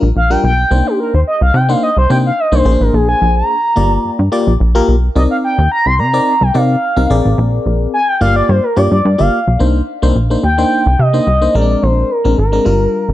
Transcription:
0.03 A#1
0.16 A#1 F5
0.30 G3 D4 F4 A#4 G5
0.44 B1 G5
0.71 C2 A#3 D4 D#4 C5
0.87 G4
1.00 A#4
1.14 D#2 C5
1.27 D#5
1.41 C2 F5
1.54 C3 D#4 C5 G5
1.69 A#3 D4 D#4 C5 F5
1.83 D#5
1.97 C2 C5
2.10 C3 A#3 D4 D#4 C5 G5
2.26 F5
2.40 D#5
2.52 C2 A#3 D4 D#4 C5
2.65 A#1 A#3 C#4 G#4 C5
2.72 D4
2.80 A1 A#4
2.94 A#1 G#4
3.09 G#5
3.21 A#1 G#5
3.36 A#5
3.76 G1 A#3 F4 G4 D5
4.05 G2
4.19 G2
4.32 A#3 F4 G4 D5
4.47 A#1
4.60 A#1
4.75 A#3 F4 G4 A#4
4.88 B1
5.15 C2 C4 D#4 A#4 D5 D#5
5.31 F5
5.44 G5
5.58 D#2
5.72 A#5
5.86 C2 C6
5.99 C3 A#4 D5 A#5
6.13 C4 D#4 A#4 D5
6.41 C2 G5
6.54 C3 C4 D#4 A#4 D5 F5
6.96 C2 C4 D#4 A#4 F5
7.10 A#1 C4 G#4 A#4 D5
7.25 A1
7.38 A#1
7.66 A#1
7.94 G#5
8.08 G5
8.21 G1 A#3 F4 G4 D5 F5
8.36 D5
8.49 G2 C5
8.63 A#4
8.76 G2 A#3 F4 G4 D5
8.91 G2 D5
9.05 G2
9.18 G1 A#3 F4 G4 D5 F5
9.48 B1
9.59 C2 A#3 D4 D#4 C5
10.02 C2 A#3 D4 D#4 C5
10.16 A#1
10.30 A#3 D4 D#4 C5
10.43 D#2 G5
10.58 A#3 D4 D#4 C5
10.86 C2
10.99 C3 D#5
11.13 A#3 D4 D#4 C5
11.27 C2
11.41 A#3 D4 D#4 C5
11.55 A#1 G#3 C4 C#4 A#4 D5
11.62 D4
11.82 A#1 C5
12.11 A#4
12.24 A#1 G#3 C4 D4 A#4
12.38 G#1 A#4
12.52 G#3 C4 D4 A#4
12.65 G1 G3 D4 F4 A#4
13.09 G1

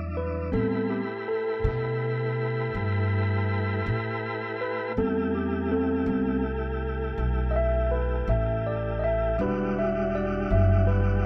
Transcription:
Already playing: E2 F#3 G3 D4 E4
0.17 B4
0.52 A2 G3 A3 B3 C4 E4 G4 A4 B4
0.90 G4
1.28 A4
1.64 B2
2.74 G2
3.86 A2
4.61 B4
4.97 E2 G3 A3 B3 C4 E4 G4 A4
5.35 G4
5.71 C4 A4
6.06 C2 G3 B3 C4
7.18 B1
7.51 D#5
7.56 E5
7.91 B4
8.28 A1 E5
8.67 D5
8.99 D#5
9.04 E5
9.38 E1 G3 D4 E4 F#4 B4
9.79 E5
10.15 D5
10.50 F#1 E5
10.87 B4

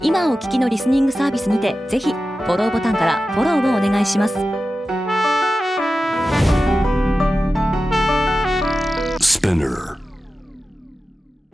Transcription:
0.08 A3 A4 D5
0.43 G3 G4 G5
0.80 B3 B4 D5
1.15 G3 G4 G5
1.32 B3 B4 D5
1.50 G3 G4 G5
1.67 B3 B4 D5
2.03 F#3 D4 F#4 F#5
2.39 A3 F#4 A4 D5
2.58 F#4
2.75 F#3 F#4 F#5
2.93 A3 A4 D5
3.28 G3 G4 G5
3.64 B3 B4 D5
4.00 G3 G4 G5
4.17 B3 B4 D5
4.35 G3 G4 G5
4.53 B3 B4 D5
4.88 F#3 F#4 F#5
5.08 A4
5.24 D4 D5 D6
5.42 F#4 F#5 F#6
5.61 F#4
5.77 D4 E4 D5 D6
6.13 B3 B4 B5
6.31 D4
6.48 D4 F#4 D5 D6
6.66 G3 G4 G5
6.84 B3 G4 B4 B5
7.20 D4 D5 D6
7.55 A3 A4 A5
7.73 F#3 F#4 F#5
7.91 A4
8.08 D4 D5 D6
8.27 F#4 F#5 F#6
8.45 F#4
8.61 D4 E4 D5 D6
8.97 B3 B4 B5

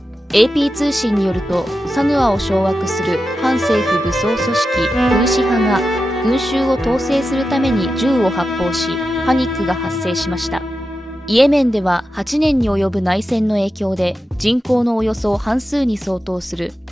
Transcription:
0.33 E4
0.61 A4
0.76 G4
0.88 A4
1.13 G4
1.28 F#4
1.39 E4
1.53 F#4
1.66 G4
1.90 A4
2.14 G4
2.28 F#4
2.39 E4
2.51 F#4
2.63 G4
2.89 A4
3.14 B4
3.27 C5
3.37 E4
3.62 D5
3.75 C5
3.86 D5
4.12 C5
4.27 B4
4.38 C5
4.54 D5
4.66 C5
4.95 B3
5.11 A4
5.25 G4
5.52 F#4
5.82 A4
5.98 G4
6.13 F#4
6.21 G4
6.29 F#4
6.78 E3
7.00 B3 E4

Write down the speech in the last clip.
AP 通信によると、サヌアを掌握する反政府武装組織フーシ派が 群衆を統制するために銃を発砲し、パニックが発生しました。イエメンでは8年に及ぶ内戦の影響で人口のおよそ半数に相当する